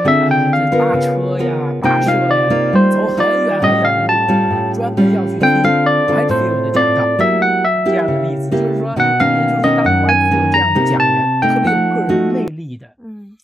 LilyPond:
<<
  \new Staff \with { instrumentName = "Tine electric piano" } { \time 4/4 \key c \dorian \tempo 4 = 134 e''8 g''8 f''4. r4. | g''8 f''8 d''4 c''4 d''4 | ees''8 eis''8 a''4. r4. | g''8 f''8 d''4 c''4 d''4 |
fes''8 ges''8 fes''4. r4. | fis''8 f''4 dis''8 fis''8 aes''4 ais''8~ | ais''8 a''4 g''8 ges''4. r8 | }
  \new Staff \with { instrumentName = "Nylon-string guitar" } { \time 4/4 \key c \dorian << { <c' f' aes'>4. <ces' f' bes'>4. <ces' f' bes'>4 | <bes ees' f'>8 <bes ees' f'>4 <bes ees' f'>4. <bes ees' f'>4 | <g cis' eis'>4. <g cis' eis'>4. <g cis' eis'>4 | <c' f' a'>8 <c' f' a'>4 <c' f' a'>4. <c' f' a'>4 |
<bes fes' g'>4 r8 <bes fes' g'>4. <bes fes' g'>8 r8 | <dis ais cis'>8 <dis ais cis'>4 <dis ais cis'>4. <dis ais cis'>8 r8 | <bes ees' g'>4 r8 <a ees'>4. <a ees' ges'>4 | } \\ { d2 des2 | c2 g2 | a,2 a,2 | d2 a,2 |
ges2 des2 | b,2 fis,2 | c2 f2 | } >> }
>>